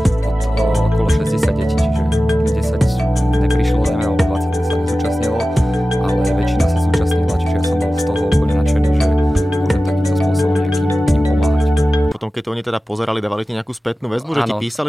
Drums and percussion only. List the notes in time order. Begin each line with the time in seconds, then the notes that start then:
0.05 kick, open hi-hat, cabasa
0.12 cabasa
0.18 cabasa
0.23 open hi-hat, cabasa
0.41 cabasa
0.58 open hi-hat, cabasa
0.75 open hi-hat, cabasa
1.09 kick, cabasa
1.26 open hi-hat, cabasa
1.43 kick, cross-stick, open hi-hat, cabasa
1.61 open hi-hat
1.77 kick, cabasa
1.95 open hi-hat, cabasa
2.12 open hi-hat, cabasa
2.29 open hi-hat
2.47 cabasa
2.65 cabasa
2.81 kick, open hi-hat, cabasa
2.98 open hi-hat, cabasa
3.16 cabasa
3.33 open hi-hat, cabasa
3.50 open hi-hat, cabasa
3.86 cabasa
4.02 open hi-hat, cabasa
4.19 kick, cross-stick, open hi-hat, cabasa
4.36 open hi-hat
4.54 cabasa
4.70 open hi-hat, cabasa
4.88 open hi-hat, cabasa
5.05 open hi-hat
5.23 cabasa
5.40 cabasa
5.56 kick, open hi-hat, cabasa
5.74 open hi-hat, cabasa
5.92 cabasa
6.08 open hi-hat, cabasa
6.25 open hi-hat, cabasa
6.60 kick, cabasa
6.77 open hi-hat, cabasa
6.94 kick, cross-stick, open hi-hat, cabasa
7.11 open hi-hat
7.29 kick, cabasa
7.46 open hi-hat, cabasa
7.59 cabasa
7.63 open hi-hat, cabasa
7.80 open hi-hat
7.99 cabasa
8.17 cabasa
8.32 kick, open hi-hat, cabasa
8.50 open hi-hat, cabasa
8.68 cabasa
8.84 open hi-hat, cabasa
9.01 open hi-hat, cabasa
9.36 cabasa
9.53 open hi-hat, cabasa
9.70 kick, cross-stick, open hi-hat, cabasa
9.88 open hi-hat
10.05 cabasa
10.22 open hi-hat, cabasa
10.39 open hi-hat, cabasa
10.56 open hi-hat
10.74 cabasa
10.91 cabasa
11.08 kick, open hi-hat, cabasa
11.25 open hi-hat, cabasa
11.43 cabasa
11.60 open hi-hat, cabasa
11.77 open hi-hat, cabasa